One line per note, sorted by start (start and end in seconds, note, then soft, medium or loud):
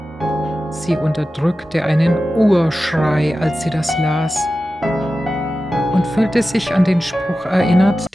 0.00 0.19 D#2 soft
0.00 0.19 A#3 soft
0.00 0.19 C4 soft
0.00 0.20 D#4 soft
0.00 0.20 F#4 soft
0.00 0.22 F#5 medium
0.00 0.19 A#5 soft
0.00 0.20 C6 soft
0.00 0.22 D#6 soft
0.00 0.23 F#6 soft
0.20 2.02 D#2 soft
0.20 2.02 G#3 soft
0.20 2.02 C4 soft
0.20 2.03 C#4 soft
0.20 2.03 F4 soft
0.20 0.90 G#5 medium
0.91 1.84 D#5 medium
1.83 2.07 C#5 medium
2.06 2.94 D#2 soft
2.06 2.95 G#3 soft
2.06 2.96 C4 soft
2.06 2.96 C#4 soft
2.06 2.96 F4 soft
2.06 2.98 C5 medium
2.96 4.77 D#2 soft
2.96 4.78 F#3 soft
2.96 4.78 A#3 soft
2.96 4.78 C4 soft
2.96 4.79 F#4 soft
2.96 3.43 D#5 medium
3.44 3.90 F5 medium
3.89 4.36 F#5 medium
4.36 4.82 G#5 medium
4.82 5.71 C#2 soft
4.82 5.71 E3 soft
4.82 5.71 A#3 soft
4.82 5.72 C#4 soft
4.82 5.72 G#4 soft
4.82 5.28 E5 medium
5.26 5.73 F#5 medium
5.72 7.56 B1 soft
5.72 7.56 D3 soft
5.72 7.57 F#3 soft
5.72 7.57 D4 soft
5.72 7.57 B4 soft
5.72 6.20 G#5 medium
6.18 6.66 E5 medium
6.67 7.14 D5 medium
7.13 7.61 C#5 medium
7.59 8.07 A1 soft
7.59 8.07 E3 soft
7.59 8.07 A3 soft
7.59 8.07 C4 soft
7.59 8.07 C5 soft
7.59 8.07 F#5 medium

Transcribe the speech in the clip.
Sie unterdrückte einen Urschrei, als sie das las, und fühlte sich an den Spruch erinnert,